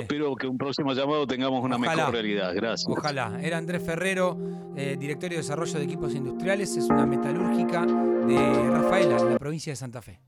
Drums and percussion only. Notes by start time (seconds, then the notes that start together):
0.70 shaker
1.19 shaker
1.35 shaker
1.84 shaker
2.00 shaker
2.49 shaker
2.65 shaker
3.14 shaker
3.31 shaker
3.79 shaker
3.96 shaker
4.45 shaker
4.61 shaker
5.10 shaker
5.26 shaker
5.76 shaker
5.92 shaker
6.41 shaker
6.57 shaker
7.06 shaker
7.23 shaker
7.72 shaker
7.88 shaker
8.37 shaker
8.54 shaker
9.02 shaker
9.18 shaker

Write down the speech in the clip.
Espero que un próximo llamado tengamos una mejor realidad. Gracias. Ojalá. Era Andrés Ferrero, eh, directorio de desarrollo de equipos industriales. Es una metalúrgica de Rafaela, en la provincia de Santa Fe.